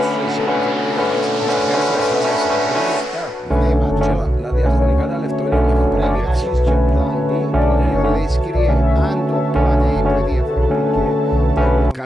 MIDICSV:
0, 0, Header, 1, 8, 480
1, 0, Start_track
1, 0, Key_signature, 2, "minor"
1, 0, Tempo, 504202
1, 1414, Time_signature, 4, 2, 24, 8
1, 11340, End_track
2, 0, Start_track
2, 0, Title_t, "Violin section"
2, 0, Program_c, 0, 48
2, 0, Note_on_c, 0, 83, 81
2, 2854, Note_off_c, 0, 83, 0
2, 11340, End_track
3, 0, Start_track
3, 0, Title_t, "Ambient pad"
3, 0, Program_c, 1, 92
3, 0, Note_on_c, 1, 66, 66
3, 0, Note_on_c, 1, 71, 84
3, 0, Note_on_c, 1, 78, 80
3, 0, Note_on_c, 1, 81, 80
3, 2854, Note_off_c, 1, 66, 0
3, 2854, Note_off_c, 1, 71, 0
3, 2854, Note_off_c, 1, 78, 0
3, 2854, Note_off_c, 1, 81, 0
3, 3335, Note_on_c, 1, 66, 74
3, 3504, Note_on_c, 1, 71, 76
3, 3664, Note_on_c, 1, 76, 82
3, 4066, Note_on_c, 1, 81, 79
3, 11340, Note_off_c, 1, 66, 0
3, 11340, Note_off_c, 1, 71, 0
3, 11340, Note_off_c, 1, 76, 0
3, 11340, Note_off_c, 1, 81, 0
3, 11340, End_track
4, 0, Start_track
4, 0, Title_t, "Soft synth lead"
4, 0, Program_c, 2, 80
4, 0, Note_on_c, 2, 71, 99
4, 167, Note_off_c, 2, 71, 0
4, 348, Note_on_c, 2, 69, 93
4, 437, Note_off_c, 2, 69, 0
4, 454, Note_on_c, 2, 71, 97
4, 646, Note_off_c, 2, 71, 0
4, 828, Note_on_c, 2, 69, 97
4, 917, Note_off_c, 2, 69, 0
4, 934, Note_on_c, 2, 71, 105
4, 1127, Note_off_c, 2, 71, 0
4, 1309, Note_on_c, 2, 69, 97
4, 1398, Note_off_c, 2, 69, 0
4, 1415, Note_on_c, 2, 71, 96
4, 1607, Note_off_c, 2, 71, 0
4, 1654, Note_on_c, 2, 71, 106
4, 1846, Note_off_c, 2, 71, 0
4, 1894, Note_on_c, 2, 71, 101
4, 2087, Note_off_c, 2, 71, 0
4, 2134, Note_on_c, 2, 71, 104
4, 2326, Note_off_c, 2, 71, 0
4, 2375, Note_on_c, 2, 71, 103
4, 2567, Note_off_c, 2, 71, 0
4, 2615, Note_on_c, 2, 71, 102
4, 2807, Note_off_c, 2, 71, 0
4, 3335, Note_on_c, 2, 71, 95
4, 3527, Note_off_c, 2, 71, 0
4, 3709, Note_on_c, 2, 69, 96
4, 3888, Note_off_c, 2, 69, 0
4, 4294, Note_on_c, 2, 71, 87
4, 4432, Note_off_c, 2, 71, 0
4, 4534, Note_on_c, 2, 73, 95
4, 4783, Note_off_c, 2, 73, 0
4, 5015, Note_on_c, 2, 73, 91
4, 5207, Note_off_c, 2, 73, 0
4, 5734, Note_on_c, 2, 74, 96
4, 5927, Note_off_c, 2, 74, 0
4, 6107, Note_on_c, 2, 71, 103
4, 7089, Note_off_c, 2, 71, 0
4, 7173, Note_on_c, 2, 74, 102
4, 7366, Note_off_c, 2, 74, 0
4, 7547, Note_on_c, 2, 73, 100
4, 7727, Note_off_c, 2, 73, 0
4, 8134, Note_on_c, 2, 74, 87
4, 8272, Note_off_c, 2, 74, 0
4, 8373, Note_on_c, 2, 76, 96
4, 8623, Note_off_c, 2, 76, 0
4, 8853, Note_on_c, 2, 76, 91
4, 9046, Note_off_c, 2, 76, 0
4, 9572, Note_on_c, 2, 73, 98
4, 9766, Note_off_c, 2, 73, 0
4, 9947, Note_on_c, 2, 69, 101
4, 10929, Note_off_c, 2, 69, 0
4, 11012, Note_on_c, 2, 71, 98
4, 11206, Note_off_c, 2, 71, 0
4, 11340, End_track
5, 0, Start_track
5, 0, Title_t, "Analog synth pad"
5, 0, Program_c, 3, 89
5, 0, Note_on_c, 3, 50, 77
5, 0, Note_on_c, 3, 66, 71
5, 0, Note_on_c, 3, 69, 69
5, 0, Note_on_c, 3, 71, 83
5, 3296, Note_off_c, 3, 50, 0
5, 3296, Note_off_c, 3, 66, 0
5, 3296, Note_off_c, 3, 69, 0
5, 3296, Note_off_c, 3, 71, 0
5, 3334, Note_on_c, 3, 50, 75
5, 3334, Note_on_c, 3, 66, 71
5, 3334, Note_on_c, 3, 73, 90
5, 3335, Note_on_c, 3, 69, 71
5, 11003, Note_off_c, 3, 73, 0
5, 11013, Note_on_c, 3, 71, 90
5, 11340, Note_off_c, 3, 50, 0
5, 11340, Note_off_c, 3, 66, 0
5, 11340, Note_off_c, 3, 69, 0
5, 11340, Note_off_c, 3, 71, 0
5, 11340, End_track
6, 0, Start_track
6, 0, Title_t, "Tine electric piano"
6, 0, Program_c, 4, 4
6, 0, Note_on_c, 4, 50, 95
6, 0, Note_on_c, 4, 57, 83
6, 0, Note_on_c, 4, 61, 107
6, 427, Note_off_c, 4, 50, 0
6, 428, Note_off_c, 4, 57, 0
6, 430, Note_off_c, 4, 61, 0
6, 450, Note_on_c, 4, 50, 100
6, 453, Note_on_c, 4, 57, 90
6, 456, Note_on_c, 4, 61, 108
6, 907, Note_off_c, 4, 50, 0
6, 908, Note_off_c, 4, 57, 0
6, 910, Note_off_c, 4, 61, 0
6, 930, Note_on_c, 4, 50, 94
6, 933, Note_on_c, 4, 57, 90
6, 936, Note_on_c, 4, 61, 105
6, 1387, Note_off_c, 4, 50, 0
6, 1388, Note_off_c, 4, 57, 0
6, 1390, Note_off_c, 4, 61, 0
6, 1410, Note_on_c, 4, 50, 99
6, 1413, Note_on_c, 4, 57, 92
6, 1416, Note_on_c, 4, 61, 104
6, 1635, Note_off_c, 4, 50, 0
6, 1637, Note_off_c, 4, 57, 0
6, 1638, Note_off_c, 4, 61, 0
6, 1650, Note_on_c, 4, 50, 101
6, 1652, Note_on_c, 4, 57, 91
6, 1656, Note_on_c, 4, 61, 106
6, 1875, Note_off_c, 4, 50, 0
6, 1876, Note_off_c, 4, 57, 0
6, 1878, Note_off_c, 4, 61, 0
6, 1889, Note_on_c, 4, 50, 99
6, 1892, Note_on_c, 4, 57, 91
6, 1896, Note_on_c, 4, 61, 109
6, 2115, Note_off_c, 4, 50, 0
6, 2116, Note_off_c, 4, 57, 0
6, 2118, Note_off_c, 4, 61, 0
6, 2131, Note_on_c, 4, 50, 98
6, 2133, Note_on_c, 4, 57, 92
6, 2136, Note_on_c, 4, 61, 114
6, 2355, Note_off_c, 4, 50, 0
6, 2357, Note_off_c, 4, 57, 0
6, 2358, Note_off_c, 4, 61, 0
6, 2370, Note_on_c, 4, 50, 102
6, 2373, Note_on_c, 4, 57, 93
6, 2376, Note_on_c, 4, 61, 111
6, 2595, Note_off_c, 4, 50, 0
6, 2597, Note_off_c, 4, 57, 0
6, 2598, Note_off_c, 4, 61, 0
6, 2610, Note_on_c, 4, 50, 100
6, 2614, Note_on_c, 4, 57, 97
6, 2616, Note_on_c, 4, 61, 114
6, 2835, Note_off_c, 4, 50, 0
6, 2837, Note_off_c, 4, 57, 0
6, 2838, Note_off_c, 4, 61, 0
6, 3331, Note_on_c, 4, 50, 99
6, 3334, Note_on_c, 4, 57, 91
6, 3337, Note_on_c, 4, 61, 103
6, 3787, Note_off_c, 4, 50, 0
6, 3789, Note_off_c, 4, 57, 0
6, 3790, Note_off_c, 4, 61, 0
6, 3811, Note_on_c, 4, 50, 86
6, 3814, Note_on_c, 4, 57, 81
6, 3817, Note_on_c, 4, 61, 96
6, 3918, Note_off_c, 4, 50, 0
6, 3919, Note_off_c, 4, 57, 0
6, 3921, Note_off_c, 4, 61, 0
6, 4422, Note_on_c, 4, 50, 86
6, 4429, Note_on_c, 4, 57, 80
6, 4435, Note_on_c, 4, 61, 98
6, 5226, Note_off_c, 4, 50, 0
6, 5229, Note_off_c, 4, 57, 0
6, 5232, Note_off_c, 4, 61, 0
6, 5251, Note_on_c, 4, 50, 100
6, 5254, Note_on_c, 4, 57, 91
6, 5257, Note_on_c, 4, 61, 108
6, 5707, Note_off_c, 4, 50, 0
6, 5709, Note_off_c, 4, 57, 0
6, 5710, Note_off_c, 4, 61, 0
6, 5731, Note_on_c, 4, 50, 88
6, 5734, Note_on_c, 4, 57, 79
6, 5738, Note_on_c, 4, 61, 90
6, 5838, Note_off_c, 4, 50, 0
6, 5839, Note_off_c, 4, 57, 0
6, 5841, Note_off_c, 4, 61, 0
6, 6343, Note_on_c, 4, 50, 84
6, 6349, Note_on_c, 4, 57, 75
6, 6355, Note_on_c, 4, 61, 94
6, 7146, Note_off_c, 4, 50, 0
6, 7149, Note_off_c, 4, 57, 0
6, 7152, Note_off_c, 4, 61, 0
6, 7170, Note_on_c, 4, 50, 100
6, 7173, Note_on_c, 4, 57, 88
6, 7176, Note_on_c, 4, 61, 105
6, 7627, Note_off_c, 4, 50, 0
6, 7628, Note_off_c, 4, 57, 0
6, 7630, Note_off_c, 4, 61, 0
6, 7650, Note_on_c, 4, 50, 89
6, 7653, Note_on_c, 4, 57, 78
6, 7657, Note_on_c, 4, 61, 92
6, 7757, Note_off_c, 4, 50, 0
6, 7759, Note_off_c, 4, 57, 0
6, 7760, Note_off_c, 4, 61, 0
6, 8261, Note_on_c, 4, 50, 84
6, 8267, Note_on_c, 4, 57, 81
6, 8274, Note_on_c, 4, 61, 98
6, 9065, Note_off_c, 4, 50, 0
6, 9068, Note_off_c, 4, 57, 0
6, 9071, Note_off_c, 4, 61, 0
6, 9090, Note_on_c, 4, 50, 92
6, 9093, Note_on_c, 4, 57, 89
6, 9096, Note_on_c, 4, 61, 106
6, 9547, Note_off_c, 4, 50, 0
6, 9548, Note_off_c, 4, 57, 0
6, 9550, Note_off_c, 4, 61, 0
6, 9570, Note_on_c, 4, 50, 84
6, 9573, Note_on_c, 4, 57, 78
6, 9576, Note_on_c, 4, 61, 91
6, 9677, Note_off_c, 4, 50, 0
6, 9679, Note_off_c, 4, 57, 0
6, 9680, Note_off_c, 4, 61, 0
6, 10182, Note_on_c, 4, 50, 87
6, 10188, Note_on_c, 4, 57, 77
6, 10194, Note_on_c, 4, 61, 97
6, 10986, Note_off_c, 4, 50, 0
6, 10988, Note_off_c, 4, 57, 0
6, 10991, Note_off_c, 4, 61, 0
6, 11010, Note_on_c, 4, 50, 94
6, 11013, Note_on_c, 4, 57, 88
6, 11016, Note_on_c, 4, 61, 111
6, 11340, Note_off_c, 4, 50, 0
6, 11340, Note_off_c, 4, 57, 0
6, 11340, Note_off_c, 4, 61, 0
6, 11340, End_track
7, 0, Start_track
7, 0, Title_t, "Sub bass"
7, 0, Program_c, 5, 38
7, 3334, Note_on_c, 5, 35, 94
7, 3652, Note_off_c, 5, 35, 0
7, 3709, Note_on_c, 5, 30, 106
7, 4010, Note_off_c, 5, 30, 0
7, 4054, Note_on_c, 5, 35, 88
7, 4153, Note_off_c, 5, 35, 0
7, 4295, Note_on_c, 5, 35, 106
7, 4669, Note_on_c, 5, 38, 83
7, 4683, Note_off_c, 5, 35, 0
7, 4747, Note_off_c, 5, 38, 0
7, 5254, Note_on_c, 5, 35, 103
7, 5572, Note_off_c, 5, 35, 0
7, 5629, Note_on_c, 5, 30, 108
7, 5930, Note_off_c, 5, 30, 0
7, 5974, Note_on_c, 5, 35, 90
7, 6073, Note_off_c, 5, 35, 0
7, 6214, Note_on_c, 5, 35, 105
7, 6589, Note_on_c, 5, 38, 83
7, 6603, Note_off_c, 5, 35, 0
7, 6667, Note_off_c, 5, 38, 0
7, 7174, Note_on_c, 5, 35, 99
7, 7492, Note_off_c, 5, 35, 0
7, 7549, Note_on_c, 5, 30, 109
7, 7850, Note_off_c, 5, 30, 0
7, 7894, Note_on_c, 5, 35, 89
7, 7993, Note_off_c, 5, 35, 0
7, 8134, Note_on_c, 5, 35, 104
7, 8508, Note_on_c, 5, 38, 85
7, 8523, Note_off_c, 5, 35, 0
7, 8586, Note_off_c, 5, 38, 0
7, 9094, Note_on_c, 5, 35, 101
7, 9412, Note_off_c, 5, 35, 0
7, 9468, Note_on_c, 5, 30, 105
7, 9770, Note_off_c, 5, 30, 0
7, 9814, Note_on_c, 5, 35, 89
7, 9913, Note_off_c, 5, 35, 0
7, 10054, Note_on_c, 5, 35, 103
7, 10153, Note_off_c, 5, 35, 0
7, 10428, Note_on_c, 5, 30, 91
7, 10506, Note_off_c, 5, 30, 0
7, 10773, Note_on_c, 5, 35, 90
7, 10959, Note_off_c, 5, 35, 0
7, 11013, Note_on_c, 5, 35, 100
7, 11332, Note_off_c, 5, 35, 0
7, 11340, End_track
8, 0, Start_track
8, 0, Title_t, "Riser"
8, 0, Program_c, 6, 103
8, 0, Note_on_c, 6, 60, 82
8, 2854, Note_off_c, 6, 60, 0
8, 11340, End_track
0, 0, End_of_file